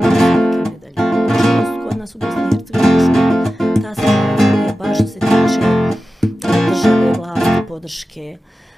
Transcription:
\new Staff \with { instrumentName = "Nylon-string guitar" } { \time 4/4 \tempo 4 = 195 <f, c f a c' f'>8 <f, c f a c' f'>8 <f a c' f'>4 r4 <f a c' f'>8 <f a c' f'>8 | <bes, f des' f'>8 <bes, f bes des' f'>8 <bes des' f'>4 r4 <f bes des' f'>8 <bes des' f'>8 | r4 <f, c f a c' f'>4 <f, c f a c' f'>8 <f a c' f'>8 r8 <f a c' f'>8 | r4 <aes, c ees aes c' aes'>4 <aes, c ees aes c' aes'>8 <ees aes c' aes'>8 r8 <ees aes c' aes'>8 |
r4 <f, c f a c' f'>8 <f a c' f'>8 <f, c f a c' f'>4 r4 | r4 <bes, f bes des' f'>8 <bes des' f'>8 <f, c f a c' f'>4 r4 | <f, c f a c' f'>8 r2. r8 | }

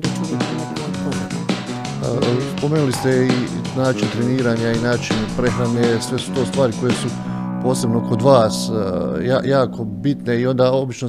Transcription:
<<
  \new Staff \with { instrumentName = "Fingered electric bass" } { \clef bass \time 5/4 \key b \major \tempo 4 = 166 b,,8 r16 b,8 b,8 dis,16 r16 fis,8. fis,16 r16 ais,,16 r16 b,,16 r16 b,8 | cis,8 r16 cis8 cis8 fis,16 r16 gis,,8. gis,,16 r16 b,,16 r16 cis,16 r16 ais,,8 | gis,,8 r16 gis,8 gis,8 cis,16 r16 dis,8. dis,16 r16 fis,,16 r16 gis,,16 r16 ais,,8 | b,,8 r16 b,8 b,8 dis,16 r16 fis,8. fis,16 r16 ais,,16 r16 cis,8 b,,8 |
b,,1~ b,,4~ | b,,1~ b,,4 | }
  \new DrumStaff \with { instrumentName = "Drums" } \drummode { \time 5/4 <hh bd>8 hh8 <hh sn>8 hh8 <hh bd sn>8 <hh bd>8 <hh bd>8 <hh bd>8 <hh sn>8 <hh sn>8 | <hh bd>8 hh8 <hh sn>8 <hh sn>8 <hh bd>8 <hh bd sn>8 <hh bd>8 hh8 <hh sn>8 hh8 | <hh bd>8 hh8 <hh sn>8 hh8 <hh bd>8 <hh bd sn>8 <hh bd>8 <hh bd>8 <hh sn>8 hh8 | <hh bd>8 hh8 <hh sn>8 hh8 <hh bd>8 <hh bd sn>8 <hh bd>8 hh8 <hh sn>8 hh8 |
r4 r4 r4 r4 r4 | r4 r4 r4 r4 r4 | }
>>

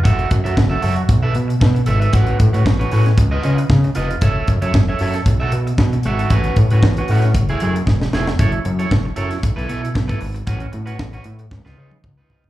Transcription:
<<
  \new Staff \with { instrumentName = "Clean electric guitar" } { \time 4/4 \key fis \dorian \tempo 4 = 115 <fis' a' e''>8 r16 <fis' a' e''>16 r16 <fis' a' e''>16 <fis' a' e''>16 r8 <a' b' e''>16 r4 <a' b' e''>16 <a' b' e''>16 | <cis' fis' b'>8 r16 <cis' fis' b'>16 r16 <cis' fis' b'>16 <cis' fis' b'>16 r8 <eis' b' dis''>16 <eis' b' dis''>16 r8. <eis' b' dis''>16 r16 | <a' cis'' e''>8 r16 <a' cis'' e''>16 r16 <a' cis'' e''>16 <a' cis'' e''>16 r8 <fis' a' e''>16 r4 <fis' a' e''>16 <fis' a' e''>16 | <cis' fis' b'>8 r16 <cis' fis' b'>16 r16 <cis' fis' b'>16 <cis' fis' b'>16 r8 <a e' gis'>16 <a e' gis'>16 r8. <a e' gis'>16 r16 |
<e' a' cis''>16 r8 <e' a' cis''>16 r8 <e' a' cis''>16 r8 <e' a' b'>16 <e' a' b'>16 r8 <e' a' b'>16 r8 | <cis' fis' b'>16 r8 <cis' fis' b'>16 r16 <cis' fis' b'>16 r8. <dis' eis' b'>16 <dis' eis' b'>16 r8 <dis' eis' b'>16 <dis' eis' b'>16 r16 | }
  \new Staff \with { instrumentName = "Analog synth bass" } { \clef bass \time 4/4 \key fis \dorian fis,,8 fis,16 fis,16 fis,,8 fis,8 b,,8 b,8 b,8 gis,,8 | a,,8 a,16 a,16 a,,8 a,8 cis,8 cis8 cis8 eis,,8 | fis,,8 fis,16 fis,16 fis,,8 fis,8 b,,8 b,8 b,8 gis,,8 | a,,8 a,16 a,16 a,,8 a,8 fis,,8 fis,8 e,,8 eis,,8 |
fis,,8 fis,8 fis,,8 fis,8 b,,16 b,,16 b,8 b,,8 gis,,8 | a,,8 a,8 a,,8 a,8 cis,16 cis,16 cis8 cis,8 bis,,8 | }
  \new DrumStaff \with { instrumentName = "Drums" } \drummode { \time 4/4 <hh bd>16 hh16 <hh bd>16 hh16 <bd sn>8 hho16 hh16 <hh bd>8 hh16 hh16 <bd sn>16 hh16 hh16 hh16 | <hh bd>16 hh16 <hh bd>16 hh16 <bd sn>16 hh16 hho16 <hh sn>16 <hh bd>8 hh16 hh16 <bd sn>16 hh16 hh16 hh16 | <hh bd>8 <hh bd>16 hh16 <bd sn>8 hho16 <hh sn>16 <hh bd>8 hh16 hh16 <bd sn>16 hh16 hh16 hh16 | <hh bd>16 hh16 <hh bd>16 hh16 <bd sn>16 hh16 hho16 <hh sn>16 <hh bd>16 hh16 hh16 hh16 <bd sn>16 sn16 sn16 sn16 |
<hh bd>16 hh16 hh16 hh16 <bd sn>8 hh16 <hh sn>16 <hh bd>16 hh16 hh16 hh16 <bd sn>16 <hh bd>16 hho16 hh16 | <hh bd>16 hh16 hh16 hh16 <bd sn>16 hh16 hh16 hh16 <bd sn>16 sn8 tommh16 <bd toml>8 tomfh16 tomfh16 | }
>>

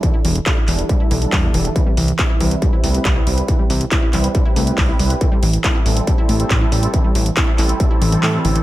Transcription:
<<
  \new Staff \with { instrumentName = "Supersaw synth" } { \time 4/4 \key c \lydian \tempo 4 = 139 <g d' e' a'>8 r8 <g d' e' a'>8 <g d' e' a'>8 <g d' e' a'>16 <g d' e' a'>8 <g d' e' a'>8 <g d' e' a'>16 <g d' e' a'>8 | <g c' e' b'>8 r8 <g c' e' b'>8 <g c' e' b'>8 <g c' e' b'>16 <g c' e' b'>8 <g c' e' b'>8 <g c' e' b'>16 <g c' e' b'>8 | <g c' e' b'>8 r8 <g c' e' b'>8 <g c' e' b'>8 <g c' e' b'>16 <g c' e' b'>8 <g c' e' b'>8 <g c' e' b'>16 <g c' e' b'>8 | <g c' e' a'>8 r8 <g c' e' a'>8 <g c' e' a'>8 <g c' e' a'>16 <g c' e' a'>8 <g c' e' a'>8 <g c' e' a'>16 <g c' e' a'>8 |
<g c' e' a'>8 r8 <g c' e' a'>8 <g c' e' a'>8 <g c' e' a'>16 <g c' e' a'>8 <g c' e' a'>8 <g c' e' a'>16 <g c' e' a'>8 | }
  \new Staff \with { instrumentName = "Synth pluck" } { \clef bass \time 4/4 \key c \lydian e16 e'16 e16 r16 e'16 e'16 e16 r16 g16 e'16 e16 r16 g16 b,16 e16 r16 | e16 g16 e16 r16 e'16 e'16 e16 r16 g16 e'16 a16 r16 g16 e'16 g16 r16 | e16 g16 e16 r16 e'16 e'16 e16 r16 g16 e'16 a16 r16 g16 e'16 g16 r16 | e16 g16 e16 r16 e'16 e'16 e16 r16 g16 e'16 a16 r16 g16 e'16 g16 r16 |
e16 g16 e16 r16 e'16 e'16 e16 r16 g16 e'16 e16 e16 e16 e16 d16 e16 | }
  \new Staff \with { instrumentName = "Analog synth bass" } { \clef bass \time 4/4 \key c \lydian r8 e,,8 r8 e,,8 r8 b,,8 e,8 e,,8 | r8 c,8 r8 c,8 r8 c,8 c,8 c,8 | r8 c,8 r8 c,8 r8 c,8 c,8 c,8 | r8 a,,8 r8 a,,8 r8 a,,8 a,,8 a,,8 |
r8 a,,8 r8 a,,8 r8 a,,8 a,8 a,,8 | }
  \new DrumStaff \with { instrumentName = "Drums" } \drummode { \time 4/4 <hh bd>8 hho16 hh16 <hc hh bd>8 <hc hho>16 hh16 <hh bd>8 hho16 hh16 <hc hho bd>8 hho16 hh16 | <hh bd>8 hho16 hh16 <hc hh bd>8 hho16 hh16 <hh bd>8 hho16 hh16 <hc hh bd>8 hho16 hh16 | <hh bd>8 hho16 hh16 <hc hh bd>8 <hc hho>16 hh16 <hh bd>8 hho16 hh16 <hc hho bd>8 hho16 hh16 | <hh bd>8 hho16 hh16 <hc hh bd>8 hho16 hh16 <hh bd>8 hho16 hh16 <hc hh bd>8 hho16 hh16 |
<hh bd>8 hho16 hh16 <hc hh bd>8 <hc hho>16 hh16 <hh bd>8 hho16 hh16 <hc hho>8 hho16 hh16 | }
>>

